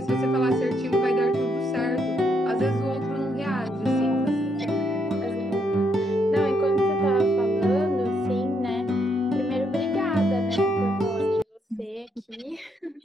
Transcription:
steel-string acoustic guitar
Already playing: C4
0.08 C3 G4
0.50 E3 A4
0.71 A4
0.93 G4
1.33 E3 E4
1.77 C4
1.98 E4
2.18 F#4
2.59 A2 G4
3.01 E3
3.44 G3
3.85 E3 C4
4.27 D4
4.68 E4 G4
5.11 G2 E4
5.52 G4
5.73 G2
5.94 A4
6.36 G2 G4
6.78 G4
6.99 G2
7.20 E4
7.62 G2 F#4
8.05 B3
8.25 G2
8.68 F#4
8.88 G2 B3
9.31 D4
9.51 G2
9.74 E4
9.93 D4
10.13 G2 E4
10.58 G4
10.76 G2
11.00 A4
11.20 D4

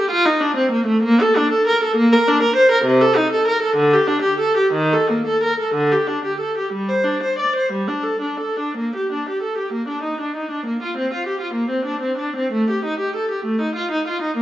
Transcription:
viola
0.00 G4
0.11 F4
0.26 D#4
0.41 D4
0.57 C4
0.72 A#3
0.87 A3
1.03 A#3
1.21 A4
1.37 D4
1.52 A4
1.67 A#4
1.84 A4
1.96 A#3
2.13 A#4
2.28 D4
2.43 A#4
2.56 C5
2.72 A#4
2.85 C3
3.01 A4
3.16 D#4
3.33 A4
3.48 A#4
3.63 A4
3.76 D3
3.94 G4
4.08 D4
4.22 G4
4.40 A4
4.57 G4
4.73 D#3
4.93 A4
5.10 A#3
5.27 A4
5.43 A#4
5.60 A4
5.74 D3
5.92 G4
6.07 D4
6.25 G4
6.40 A4
6.58 G4
6.73 G3
6.89 C5
7.04 D4
7.23 C5
7.39 D5
7.56 C5
7.72 G3
7.88 D4
8.04 A4
8.22 D4
8.40 A4
8.60 D4
8.77 A#3
8.96 G4
9.12 D4
9.29 G4
9.43 A4
9.58 G4
9.73 A#3
9.88 D4
10.03 D#4
10.21 D4
10.36 D#4
10.51 D4
10.66 A#3
10.83 F4
10.97 C4
11.13 F4
11.27 G4
11.41 F4
11.54 A#3
11.70 C4
11.85 D4
12.01 C4
12.18 D4
12.36 C4
12.52 A3
12.70 G4
12.85 D#4
12.99 G4
13.16 A4
13.31 G4
13.45 A3
13.61 D#4
13.76 F4
13.91 D#4
14.08 F4
14.22 D#4
14.37 A#3

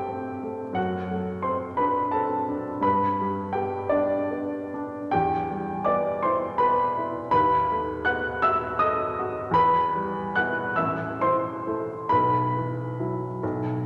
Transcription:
upright piano
Already playing: G2 A3 C4 G4 A4 C5 G5 A5 C6
0.08 C4
0.43 A3
0.73 F#2 F#4 F#5
1.11 A3
1.42 C4 C5 C6
1.77 D4 B4 B5
2.11 C4 A4 A5
2.49 D4
2.81 G2 B4 B5
3.21 G3
3.53 B3 G4 G5
3.89 D4 D5
4.31 B3
4.74 D4
5.11 E2 G4 G5
5.51 G3
5.84 B3 D5 D6
6.23 E4 C5 C6
6.58 B3 B4 B5
6.98 E4
7.31 D#2 B4 B5
7.71 A3
8.05 B3 F#5 F#6
8.42 F#4 E5 E6
8.79 A4 D#5 D#6
9.19 F#4
9.51 E2 B4 B5
9.96 G3
10.36 B3 E4 F#5 F#6
10.76 A1 E5 E6
11.21 E3 C5 C6
11.67 A3 E4
12.09 B1 B4 B5
12.57 E3
12.99 F#3 E4
13.43 B1

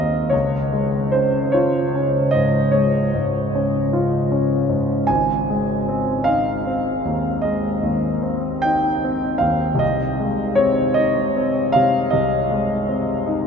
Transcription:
grand piano
Already playing: D#2 C4 D#4 D#5 F5
0.30 C#2 C#5
0.73 G#3
1.12 C#4 C5
1.52 F4 C#5
1.95 C#4
2.31 G#2 D#5
2.72 G#3 C#5
3.14 G#2
3.55 C#4
3.93 F4
4.32 C#4
4.69 G#2
5.07 G#1 G#5
5.50 G#3
5.88 C4
6.24 D#4 F5
6.67 C4
7.05 D#2
7.42 G#3 D#5
7.83 D#2
8.23 C4
8.62 D#4 G5
9.04 C4
9.38 D#2 F5
9.75 C2
9.79 D#5
10.19 G#3
10.55 C4 C#5
10.94 D#4 D#5
11.36 C4
11.72 C3 F5
12.10 C2 D#5
12.51 G#3
12.88 C4
13.26 D#4

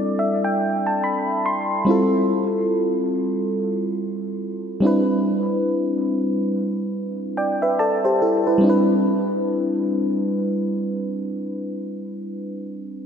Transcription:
fm electric piano
Already playing: G3 C4 D4 E4 A4 D5
0.19 E5
0.44 G5
0.87 A5
1.04 B5
1.46 C6
1.85 G3 C4 E4
1.89 F4 A4
4.80 G3 C4 D4
4.85 E4 B4
7.37 D5 G5
7.62 B4 E5
7.79 A4 D5 A5
8.05 G4 C5
8.22 E4 A4
8.47 E4 B4
8.58 G3 C4
8.64 D4 E4
8.69 B4

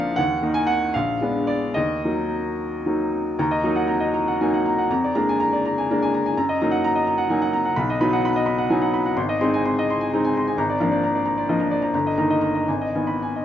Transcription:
upright piano
Already playing: A#1 F3 A#3 D4 F5 F#5
0.16 D#2 F#5
0.42 D#3 A#3 D#4
0.54 G#5
0.67 F#5
0.94 A#1 F5
1.21 G#3 B3 D4
1.47 D5
1.74 D#2 D#5
2.05 F#3 A#3 D#4
2.86 F#3 A#3 D#4
3.39 D#2 A#5
3.51 D#5
3.64 F#3 A#3 D#4 A#5
3.76 F#5
3.88 A#5
4.00 D#5
4.14 A#5
4.28 F#5
4.41 F#3 A#3 D#4 G#5
4.54 F#5
4.66 A#5
4.78 F#5
4.90 F2 A#5
5.04 D5
5.15 G#3 A#3 D4 A#5
5.29 G#5
5.40 A#5
5.53 D5
5.65 A#5
5.78 G#5
5.91 G#3 A#3 D4 A#5
6.02 G#5
6.14 A#5
6.26 G#5
6.37 F#2 A#5
6.49 D#5
6.62 F#3 A#3 D#4 A#5
6.71 F#5
6.84 A#5
6.95 D#5
7.07 A#5
7.18 F#5
7.30 F#3 A#3 D#4 G#5
7.42 F#5
7.53 A#5
7.65 F#5
7.76 B1 B5
7.90 D#5
8.01 F#3 B3 D#4 B5
8.13 F#5
8.25 B5
8.36 D#5
8.46 B5
8.58 F#5
8.70 F#3 B3 D#4 G#5
8.82 F#5
8.94 B5
9.06 F#5
9.17 G#1 C6
9.29 D#5
9.41 G#3 C4 D#4 C6
9.54 G#5
9.66 C6
9.79 D#5
9.90 C6
10.01 G#5
10.13 G#3 C4 D#4 A#5
10.25 G#5
10.37 C6
10.47 G#5
10.58 G#1 A#5
10.69 D5
10.80 F3 A#3 D4 A#5
10.92 D5
11.04 A#5
11.15 D5
11.26 A#5
11.37 D5
11.49 F3 A#3 D4 D#5
11.60 A#5
11.71 D5
11.82 A#5
11.94 G1 A#5
12.07 D#5
12.18 D#3 A#3 D#4 A#5
12.30 D#5
12.41 A#5
12.55 D#5
12.68 G#1 G#5
12.81 D#5
12.95 D#3 B3 G#5
13.07 B5
13.22 G#5
13.36 D#5

